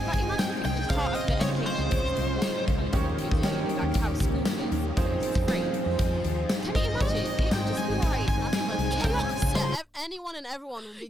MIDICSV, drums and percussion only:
0, 0, Header, 1, 2, 480
1, 0, Start_track
1, 0, Key_signature, -4, "major"
1, 0, Tempo, 508475
1, 851, Time_signature, 4, 2, 24, 8
1, 9217, End_track
2, 0, Start_track
2, 0, Title_t, "Drums"
2, 127, Note_on_c, 9, 42, 80
2, 129, Note_on_c, 9, 36, 87
2, 221, Note_off_c, 9, 42, 0
2, 223, Note_off_c, 9, 36, 0
2, 368, Note_on_c, 9, 38, 117
2, 368, Note_on_c, 9, 54, 80
2, 369, Note_on_c, 9, 42, 90
2, 462, Note_off_c, 9, 38, 0
2, 462, Note_off_c, 9, 54, 0
2, 463, Note_off_c, 9, 42, 0
2, 611, Note_on_c, 9, 42, 60
2, 705, Note_off_c, 9, 42, 0
2, 848, Note_on_c, 9, 42, 103
2, 849, Note_on_c, 9, 36, 107
2, 943, Note_off_c, 9, 42, 0
2, 944, Note_off_c, 9, 36, 0
2, 1086, Note_on_c, 9, 42, 76
2, 1180, Note_off_c, 9, 42, 0
2, 1210, Note_on_c, 9, 36, 101
2, 1305, Note_off_c, 9, 36, 0
2, 1328, Note_on_c, 9, 54, 64
2, 1331, Note_on_c, 9, 38, 117
2, 1331, Note_on_c, 9, 42, 95
2, 1423, Note_off_c, 9, 54, 0
2, 1425, Note_off_c, 9, 38, 0
2, 1426, Note_off_c, 9, 42, 0
2, 1570, Note_on_c, 9, 42, 62
2, 1665, Note_off_c, 9, 42, 0
2, 1804, Note_on_c, 9, 42, 120
2, 1811, Note_on_c, 9, 36, 101
2, 1899, Note_off_c, 9, 42, 0
2, 1906, Note_off_c, 9, 36, 0
2, 2045, Note_on_c, 9, 42, 80
2, 2140, Note_off_c, 9, 42, 0
2, 2283, Note_on_c, 9, 38, 116
2, 2283, Note_on_c, 9, 54, 80
2, 2284, Note_on_c, 9, 42, 90
2, 2378, Note_off_c, 9, 38, 0
2, 2378, Note_off_c, 9, 42, 0
2, 2378, Note_off_c, 9, 54, 0
2, 2528, Note_on_c, 9, 36, 98
2, 2528, Note_on_c, 9, 42, 60
2, 2622, Note_off_c, 9, 36, 0
2, 2622, Note_off_c, 9, 42, 0
2, 2764, Note_on_c, 9, 42, 100
2, 2768, Note_on_c, 9, 36, 111
2, 2859, Note_off_c, 9, 42, 0
2, 2863, Note_off_c, 9, 36, 0
2, 3007, Note_on_c, 9, 42, 80
2, 3101, Note_off_c, 9, 42, 0
2, 3129, Note_on_c, 9, 36, 103
2, 3223, Note_off_c, 9, 36, 0
2, 3239, Note_on_c, 9, 54, 69
2, 3242, Note_on_c, 9, 38, 114
2, 3242, Note_on_c, 9, 42, 90
2, 3334, Note_off_c, 9, 54, 0
2, 3336, Note_off_c, 9, 38, 0
2, 3337, Note_off_c, 9, 42, 0
2, 3486, Note_on_c, 9, 42, 60
2, 3580, Note_off_c, 9, 42, 0
2, 3720, Note_on_c, 9, 42, 126
2, 3730, Note_on_c, 9, 36, 98
2, 3814, Note_off_c, 9, 42, 0
2, 3825, Note_off_c, 9, 36, 0
2, 3967, Note_on_c, 9, 42, 81
2, 3968, Note_on_c, 9, 36, 91
2, 4061, Note_off_c, 9, 42, 0
2, 4063, Note_off_c, 9, 36, 0
2, 4205, Note_on_c, 9, 38, 124
2, 4205, Note_on_c, 9, 54, 78
2, 4206, Note_on_c, 9, 42, 94
2, 4299, Note_off_c, 9, 38, 0
2, 4299, Note_off_c, 9, 54, 0
2, 4300, Note_off_c, 9, 42, 0
2, 4454, Note_on_c, 9, 42, 60
2, 4548, Note_off_c, 9, 42, 0
2, 4692, Note_on_c, 9, 36, 111
2, 4693, Note_on_c, 9, 42, 105
2, 4786, Note_off_c, 9, 36, 0
2, 4788, Note_off_c, 9, 42, 0
2, 4934, Note_on_c, 9, 42, 84
2, 5028, Note_off_c, 9, 42, 0
2, 5054, Note_on_c, 9, 36, 105
2, 5148, Note_off_c, 9, 36, 0
2, 5173, Note_on_c, 9, 54, 66
2, 5175, Note_on_c, 9, 38, 112
2, 5176, Note_on_c, 9, 42, 93
2, 5267, Note_off_c, 9, 54, 0
2, 5270, Note_off_c, 9, 38, 0
2, 5270, Note_off_c, 9, 42, 0
2, 5417, Note_on_c, 9, 42, 63
2, 5512, Note_off_c, 9, 42, 0
2, 5654, Note_on_c, 9, 42, 127
2, 5656, Note_on_c, 9, 36, 100
2, 5748, Note_off_c, 9, 42, 0
2, 5751, Note_off_c, 9, 36, 0
2, 5894, Note_on_c, 9, 42, 77
2, 5989, Note_off_c, 9, 42, 0
2, 6130, Note_on_c, 9, 54, 74
2, 6131, Note_on_c, 9, 38, 120
2, 6131, Note_on_c, 9, 42, 89
2, 6225, Note_off_c, 9, 38, 0
2, 6225, Note_off_c, 9, 54, 0
2, 6226, Note_off_c, 9, 42, 0
2, 6372, Note_on_c, 9, 36, 99
2, 6379, Note_on_c, 9, 42, 63
2, 6466, Note_off_c, 9, 36, 0
2, 6473, Note_off_c, 9, 42, 0
2, 6613, Note_on_c, 9, 36, 108
2, 6614, Note_on_c, 9, 42, 97
2, 6707, Note_off_c, 9, 36, 0
2, 6708, Note_off_c, 9, 42, 0
2, 6849, Note_on_c, 9, 42, 79
2, 6943, Note_off_c, 9, 42, 0
2, 6974, Note_on_c, 9, 36, 105
2, 7068, Note_off_c, 9, 36, 0
2, 7090, Note_on_c, 9, 54, 67
2, 7093, Note_on_c, 9, 38, 112
2, 7093, Note_on_c, 9, 42, 90
2, 7185, Note_off_c, 9, 54, 0
2, 7188, Note_off_c, 9, 38, 0
2, 7188, Note_off_c, 9, 42, 0
2, 7335, Note_on_c, 9, 42, 67
2, 7430, Note_off_c, 9, 42, 0
2, 7572, Note_on_c, 9, 42, 122
2, 7577, Note_on_c, 9, 36, 98
2, 7667, Note_off_c, 9, 42, 0
2, 7671, Note_off_c, 9, 36, 0
2, 7814, Note_on_c, 9, 36, 95
2, 7817, Note_on_c, 9, 42, 75
2, 7908, Note_off_c, 9, 36, 0
2, 7911, Note_off_c, 9, 42, 0
2, 8051, Note_on_c, 9, 38, 116
2, 8051, Note_on_c, 9, 42, 95
2, 8051, Note_on_c, 9, 54, 79
2, 8145, Note_off_c, 9, 38, 0
2, 8145, Note_off_c, 9, 54, 0
2, 8146, Note_off_c, 9, 42, 0
2, 8296, Note_on_c, 9, 42, 63
2, 8390, Note_off_c, 9, 42, 0
2, 8534, Note_on_c, 9, 36, 113
2, 8534, Note_on_c, 9, 42, 106
2, 8628, Note_off_c, 9, 36, 0
2, 8629, Note_off_c, 9, 42, 0
2, 8772, Note_on_c, 9, 42, 79
2, 8867, Note_off_c, 9, 42, 0
2, 8894, Note_on_c, 9, 36, 101
2, 8989, Note_off_c, 9, 36, 0
2, 9016, Note_on_c, 9, 54, 67
2, 9019, Note_on_c, 9, 38, 109
2, 9019, Note_on_c, 9, 42, 96
2, 9110, Note_off_c, 9, 54, 0
2, 9113, Note_off_c, 9, 38, 0
2, 9113, Note_off_c, 9, 42, 0
2, 9217, End_track
0, 0, End_of_file